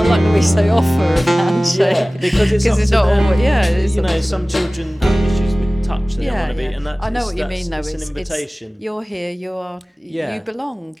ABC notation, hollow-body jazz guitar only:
X:1
M:4/4
L:1/8
Q:"Swing" 1/4=42
K:Fm
V:1 name="Hollow-body jazz guitar"
[F,A,EG]4- [F,A,EG] [A,EG]3 | [F,A,EG]8 |]